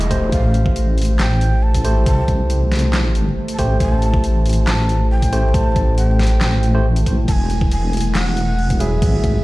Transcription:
Already playing: E1 E3 A3 D#5, noise sweep
0.01 closed hi-hat
0.11 A3 G4 C5, kick, open hi-hat
0.32 A1 E3 A3 F5, kick, closed hi-hat
0.54 closed hi-hat
0.66 kick
0.76 closed hi-hat
0.98 closed hi-hat
1.02 closed hi-hat
1.05 closed hi-hat
1.19 A1 G5, snare, clap, closed hi-hat
1.41 closed hi-hat
1.63 A5
1.74 kick, closed hi-hat
1.85 A3 G4 C5, open hi-hat
2.06 C2 A5, kick, closed hi-hat
2.28 kick, closed hi-hat
2.50 closed hi-hat
2.72 snare, closed hi-hat
2.75 closed hi-hat
2.79 closed hi-hat
2.93 snare, clap, closed hi-hat
3.15 closed hi-hat
3.48 closed hi-hat
3.54 A5
3.59 A1 A3 G4 C5 G5, kick, open hi-hat
3.80 A1 G#5, kick, closed hi-hat
3.97 A5
4.02 closed hi-hat
4.14 kick
4.24 closed hi-hat
4.46 closed hi-hat
4.49 closed hi-hat
4.53 closed hi-hat
4.67 A1 A5, snare, clap, closed hi-hat
4.89 closed hi-hat
5.11 G5
5.22 kick, closed hi-hat
5.33 A3 G4 C5, open hi-hat
5.54 A1 A5, kick, closed hi-hat
5.76 kick, closed hi-hat
5.98 G5, closed hi-hat
6.19 snare, closed hi-hat
6.23 closed hi-hat
6.27 closed hi-hat
6.41 A1, snare, clap, closed hi-hat
6.63 closed hi-hat
6.75 A3 G4 C5
6.96 closed hi-hat
7.06 A1, kick, open hi-hat
7.28 E1 A5, kick, closed hi-hat, crash
7.32 G#5
7.50 closed hi-hat
7.61 kick
7.72 G#5, closed hi-hat, crash
7.93 closed hi-hat
7.97 closed hi-hat
8.01 closed hi-hat
8.15 E1 F#5, snare, clap, closed hi-hat, crash
8.37 closed hi-hat
8.58 crash
8.70 kick, closed hi-hat
8.80 F#3 E4 G#4 E5, open hi-hat
9.02 G#1 E5, kick, closed hi-hat, crash
9.24 kick, closed hi-hat

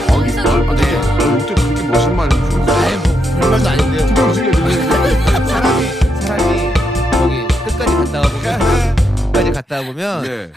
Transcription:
Already playing: D4 A#4 F5
0.09 G1, kick, closed hi-hat
0.28 closed hi-hat
0.44 E1 A#3 D4 F4 A4 A#4 D5, closed hi-hat
0.83 F1, kick, cross-stick, closed hi-hat
1.02 G1, closed hi-hat
1.18 A1 A#3 D4 F4 A4 A#4 D5, closed hi-hat
1.38 F4 A4, closed hi-hat
1.57 A#1, kick, cross-stick, closed hi-hat
1.76 closed hi-hat
1.93 A#1 A#3 D4 F4 A4 A#4 D5, closed hi-hat
2.14 G1
2.31 F1, kick, cross-stick, closed hi-hat
2.50 F4 A4, closed hi-hat
2.67 G1 A#3 D4 F4 A4 A#4 D5, open hi-hat
2.87 cross-stick
3.05 F1 C4 A4 G5, kick, closed hi-hat
3.24 closed hi-hat
3.41 E1 C4 F4 G4 A4, closed hi-hat
3.61 closed hi-hat
3.79 F1, kick, cross-stick, closed hi-hat
3.98 G1, closed hi-hat
4.16 A1 C4 F4 G4 A4, closed hi-hat
4.35 G4 A4, closed hi-hat
4.53 C2, kick, cross-stick, closed hi-hat
4.72 closed hi-hat
4.90 C2 C4 F4 G4 A4, closed hi-hat
5.09 A1, closed hi-hat
5.27 G1, kick, cross-stick, closed hi-hat
5.47 G4 A4, closed hi-hat
5.64 C2 C4 F4 G4 A4, open hi-hat
6.01 D2 F4 D5 A5, kick, closed hi-hat
6.21 closed hi-hat
6.38 G1 C4 E4 F4 A4, closed hi-hat
6.57 closed hi-hat
6.75 A1, kick, cross-stick, closed hi-hat
6.95 A#1, closed hi-hat
7.12 C2 C4 E4 F4 A4, closed hi-hat
7.31 F4 A4
7.50 kick, cross-stick, closed hi-hat
7.68 D2, closed hi-hat
7.86 D2 C4 E4 F4 A4, closed hi-hat
8.05 closed hi-hat
8.23 A1, kick, cross-stick, closed hi-hat
8.42 F4 A4, closed hi-hat
8.60 F1 C4 E4 F4 A4, open hi-hat
8.79 closed hi-hat
8.98 G1, kick, closed hi-hat
9.17 closed hi-hat
9.34 E1 A#3 D4 F4 A4 A#4 D5, closed hi-hat
9.54 closed hi-hat

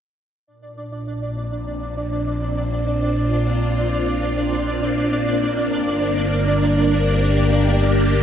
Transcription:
0.47 A#1 A#2 D4 D5
1.09 A#3
1.30 C4
1.39 D4
2.63 F4
5.27 G1
6.87 G4

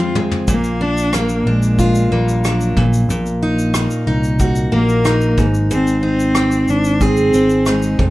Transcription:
Already playing: F2 G#3 C4 F4
0.15 G#3, mid tom
0.31 floor tom
0.48 A#1 A#2 A#3, kick, shaker
0.64 shaker
0.81 D4
0.97 shaker
1.13 A#3, cross-stick, shaker
1.29 shaker
1.46 A#1 G#3 D4
1.62 shaker
1.79 F4, kick, shaker
1.95 shaker
2.11 A#1 G3 A#3
2.28 shaker
2.44 F#3 D4, cross-stick, shaker
2.61 shaker
2.77 A#1 A#2, kick
2.93 shaker
3.08 A#1 A#2, shaker
3.26 shaker
3.42 D#4
3.59 shaker
3.74 A#3, cross-stick, shaker
3.90 shaker
4.07 C2 D#4, cross-stick
4.23 shaker
4.39 F#4, kick, shaker
4.55 shaker
4.72 A#1 A#3
4.89 shaker
5.05 D#4, cross-stick, shaker
5.21 shaker
5.38 G#1 G#2, kick, shaker
5.54 shaker
5.71 G#2 C4, shaker
5.87 shaker
6.03 C4 D#4
6.20 shaker
6.35 C4, cross-stick, shaker
6.51 shaker
6.68 G#1 D4, shaker
6.84 shaker
7.01 C4 G#4, kick, shaker
7.17 shaker
7.33 G#1 C4, shaker
7.50 shaker
7.66 G#3 D#4, cross-stick, shaker
7.82 shaker
7.99 F1 F2, kick

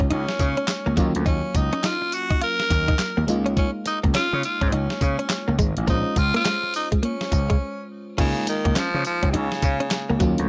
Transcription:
Already playing: G#3 A#3 D#4 F4
0.11 C#2 C#4 D#4, closed hi-hat
0.29 snare
0.39 C#3, muted clean electric guitar stroke, kick, closed hi-hat, tambourine
0.57 C#4, closed hi-hat
0.68 muted clean electric guitar stroke, snare, clap, closed hi-hat, tambourine
0.86 C#2 A#3
0.96 D#2 F#3 A#3 C#4 F4, kick, closed hi-hat, tambourine
1.15 D2, closed hi-hat
1.26 D#2 C#4 D#4, kick, closed hi-hat, tambourine
1.55 C#2 D#4, muted clean electric guitar stroke, kick, closed hi-hat, tambourine
1.73 C#4, closed hi-hat
1.84 D#4 F4, snare, clap, closed hi-hat, tambourine
2.02 muted clean electric guitar stroke
2.12 F#4, closed hi-hat, tambourine
2.30 D#4, kick, closed hi-hat
2.41 F4 A#4, closed hi-hat
2.60 snare
2.70 D#2, muted clean electric guitar stroke, kick, closed hi-hat, tambourine
2.88 D#4, kick, closed hi-hat
2.99 muted slap bass stroke, snare, clap, closed hi-hat, tambourine
3.17 D#2 A#3
3.27 C#2 G#3 A#3 D#4 F4, muted clean electric guitar stroke, closed hi-hat, tambourine
3.46 C#4, closed hi-hat
3.57 C#4, kick, closed hi-hat, tambourine
3.86 D#4, muted clean electric guitar stroke, closed hi-hat, tambourine
4.03 C#2 A#3, kick, closed hi-hat
4.14 C#4 F4, snare, clap, closed hi-hat, tambourine
4.33 C#3, muted clean electric guitar stroke
4.43 F4, closed hi-hat, tambourine
4.61 G#2 C#4, kick, closed hi-hat
4.69 C4 D#4, closed hi-hat
4.73 C#2 C#4
4.90 snare
5.01 C#3, muted clean electric guitar stroke, kick, closed hi-hat, tambourine
5.19 C#4, closed hi-hat
5.30 muted clean electric guitar stroke, snare, clap, closed hi-hat, tambourine
5.48 C#2 A#3
5.59 G#1 G#3, kick, closed hi-hat, tambourine
5.77 A1, closed hi-hat
5.87 A#1 G#3 A#3 C#4 D#4 F4 C5, kick, closed hi-hat, tambourine
6.16 C#2 F4, muted clean electric guitar stroke, kick, closed hi-hat, tambourine
6.34 A#3 F4, closed hi-hat
6.45 G#3, snare, clap, closed hi-hat, tambourine
6.63 muted clean electric guitar stroke
6.74 D#4, open hi-hat, tambourine
6.92 G#3, kick, closed hi-hat
7.03 A#3 C#4, closed hi-hat
7.21 snare
7.32 C#2, muted clean electric guitar stroke, kick, closed hi-hat, tambourine
7.50 G#3, kick, closed hi-hat
8.18 C#2 C#3 G#3 A#3 C#4 D#4 F4, kick, closed hi-hat, crash, tambourine
8.47 D#3, muted clean electric guitar stroke, closed hi-hat, tambourine
8.65 C#2 A#3, kick, closed hi-hat
8.76 F3 C#4, muted slap bass stroke, snare, clap, closed hi-hat, tambourine
8.94 C#3, muted clean electric guitar stroke
9.05 F3, closed hi-hat, tambourine
9.23 C#2 C#4, kick, closed hi-hat
9.30 C3 D#4, closed hi-hat
9.34 C#2 C#3
9.52 snare
9.62 C#3, muted clean electric guitar stroke, kick, closed hi-hat, tambourine
9.80 C#4, closed hi-hat
9.91 muted clean electric guitar stroke, snare, clap, closed hi-hat, tambourine
10.10 C#2 A#3
10.20 D#2 F#3 A#3 C#4 F4, kick, closed hi-hat, tambourine
10.38 D2, closed hi-hat

